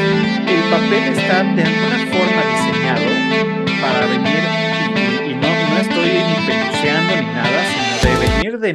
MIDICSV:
0, 0, Header, 1, 8, 480
1, 0, Start_track
1, 0, Key_signature, 0, "minor"
1, 0, Tempo, 472441
1, 481, Time_signature, 4, 2, 24, 8
1, 8557, End_track
2, 0, Start_track
2, 0, Title_t, "Brass ensemble"
2, 0, Program_c, 0, 61
2, 8159, Note_on_c, 0, 60, 96
2, 8159, Note_on_c, 0, 64, 91
2, 8159, Note_on_c, 0, 69, 110
2, 8160, Note_on_c, 0, 67, 83
2, 8365, Note_off_c, 0, 60, 0
2, 8365, Note_off_c, 0, 69, 0
2, 8366, Note_off_c, 0, 64, 0
2, 8366, Note_off_c, 0, 67, 0
2, 8557, End_track
3, 0, Start_track
3, 0, Title_t, "Analog synth pad"
3, 0, Program_c, 1, 89
3, 0, Note_on_c, 1, 52, 70
3, 0, Note_on_c, 1, 55, 66
3, 0, Note_on_c, 1, 57, 67
3, 0, Note_on_c, 1, 60, 69
3, 0, Note_on_c, 1, 67, 84
3, 438, Note_off_c, 1, 67, 0
3, 474, Note_on_c, 1, 69, 83
3, 7636, Note_off_c, 1, 69, 0
3, 7637, Note_off_c, 1, 57, 0
3, 7638, Note_off_c, 1, 52, 0
3, 7638, Note_off_c, 1, 55, 0
3, 7638, Note_off_c, 1, 60, 0
3, 8159, Note_on_c, 1, 55, 71
3, 8159, Note_on_c, 1, 57, 73
3, 8159, Note_on_c, 1, 60, 74
3, 8160, Note_on_c, 1, 52, 82
3, 8161, Note_on_c, 1, 67, 92
3, 8557, Note_off_c, 1, 52, 0
3, 8557, Note_off_c, 1, 55, 0
3, 8557, Note_off_c, 1, 57, 0
3, 8557, Note_off_c, 1, 60, 0
3, 8557, Note_off_c, 1, 67, 0
3, 8557, End_track
4, 0, Start_track
4, 0, Title_t, "Overdriven electric guitar"
4, 0, Program_c, 2, 29
4, 0, Note_on_c, 2, 55, 90
4, 115, Note_off_c, 2, 55, 0
4, 127, Note_on_c, 2, 62, 68
4, 205, Note_off_c, 2, 62, 0
4, 238, Note_on_c, 2, 67, 90
4, 360, Note_off_c, 2, 67, 0
4, 479, Note_on_c, 2, 57, 74
4, 946, Note_off_c, 2, 57, 0
4, 958, Note_on_c, 2, 57, 87
4, 1080, Note_off_c, 2, 57, 0
4, 1200, Note_on_c, 2, 55, 86
4, 1321, Note_off_c, 2, 55, 0
4, 1325, Note_on_c, 2, 67, 68
4, 1404, Note_off_c, 2, 67, 0
4, 1677, Note_on_c, 2, 57, 88
4, 1907, Note_off_c, 2, 57, 0
4, 1919, Note_on_c, 2, 57, 94
4, 2040, Note_off_c, 2, 57, 0
4, 2159, Note_on_c, 2, 62, 95
4, 2281, Note_off_c, 2, 62, 0
4, 2286, Note_on_c, 2, 57, 66
4, 2628, Note_off_c, 2, 57, 0
4, 2640, Note_on_c, 2, 64, 67
4, 2728, Note_off_c, 2, 64, 0
4, 2769, Note_on_c, 2, 57, 91
4, 2875, Note_off_c, 2, 57, 0
4, 2882, Note_on_c, 2, 67, 76
4, 2934, Note_off_c, 2, 67, 0
4, 3010, Note_on_c, 2, 62, 67
4, 3087, Note_off_c, 2, 62, 0
4, 3122, Note_on_c, 2, 69, 87
4, 3350, Note_off_c, 2, 69, 0
4, 3363, Note_on_c, 2, 57, 93
4, 3450, Note_off_c, 2, 57, 0
4, 3730, Note_on_c, 2, 55, 93
4, 3956, Note_off_c, 2, 55, 0
4, 3970, Note_on_c, 2, 62, 71
4, 4046, Note_off_c, 2, 62, 0
4, 4082, Note_on_c, 2, 67, 95
4, 4202, Note_off_c, 2, 67, 0
4, 4324, Note_on_c, 2, 57, 71
4, 4791, Note_off_c, 2, 57, 0
4, 4802, Note_on_c, 2, 57, 88
4, 4922, Note_off_c, 2, 57, 0
4, 5042, Note_on_c, 2, 55, 86
4, 5162, Note_off_c, 2, 55, 0
4, 5168, Note_on_c, 2, 67, 69
4, 5246, Note_off_c, 2, 67, 0
4, 5522, Note_on_c, 2, 57, 94
4, 5750, Note_off_c, 2, 57, 0
4, 5762, Note_on_c, 2, 57, 93
4, 5882, Note_off_c, 2, 57, 0
4, 6000, Note_on_c, 2, 62, 91
4, 6122, Note_off_c, 2, 62, 0
4, 6127, Note_on_c, 2, 57, 68
4, 6468, Note_off_c, 2, 57, 0
4, 6477, Note_on_c, 2, 64, 72
4, 6567, Note_off_c, 2, 64, 0
4, 6605, Note_on_c, 2, 57, 96
4, 6713, Note_off_c, 2, 57, 0
4, 6718, Note_on_c, 2, 67, 75
4, 6772, Note_off_c, 2, 67, 0
4, 6848, Note_on_c, 2, 62, 68
4, 6926, Note_off_c, 2, 62, 0
4, 6960, Note_on_c, 2, 69, 93
4, 7189, Note_off_c, 2, 69, 0
4, 7202, Note_on_c, 2, 57, 94
4, 7289, Note_off_c, 2, 57, 0
4, 7568, Note_on_c, 2, 55, 90
4, 7795, Note_off_c, 2, 55, 0
4, 7806, Note_on_c, 2, 62, 71
4, 7885, Note_off_c, 2, 62, 0
4, 7919, Note_on_c, 2, 67, 92
4, 8041, Note_off_c, 2, 67, 0
4, 8160, Note_on_c, 2, 57, 79
4, 8557, Note_off_c, 2, 57, 0
4, 8557, End_track
5, 0, Start_track
5, 0, Title_t, "Detuned saw bass"
5, 0, Program_c, 3, 39
5, 8160, Note_on_c, 3, 33, 103
5, 8244, Note_off_c, 3, 33, 0
5, 8557, End_track
6, 0, Start_track
6, 0, Title_t, "Downlifter"
6, 0, Program_c, 4, 103
6, 8161, Note_on_c, 4, 60, 79
6, 8557, Note_off_c, 4, 60, 0
6, 8557, End_track
7, 0, Start_track
7, 0, Title_t, "Reverse cymbal"
7, 0, Program_c, 5, 119
7, 7200, Note_on_c, 5, 60, 64
7, 8160, Note_off_c, 5, 60, 0
7, 8557, End_track
8, 0, Start_track
8, 0, Title_t, "Drums"
8, 8160, Note_on_c, 9, 36, 115
8, 8161, Note_on_c, 9, 51, 93
8, 8262, Note_off_c, 9, 36, 0
8, 8262, Note_off_c, 9, 51, 0
8, 8288, Note_on_c, 9, 51, 46
8, 8390, Note_off_c, 9, 51, 0
8, 8401, Note_on_c, 9, 36, 94
8, 8401, Note_on_c, 9, 51, 63
8, 8502, Note_off_c, 9, 36, 0
8, 8502, Note_off_c, 9, 51, 0
8, 8557, End_track
0, 0, End_of_file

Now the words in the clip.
el papel está de alguna forma diseñado para venir, y, y, no, no estoy ni peluceando ni nada, sino de venir de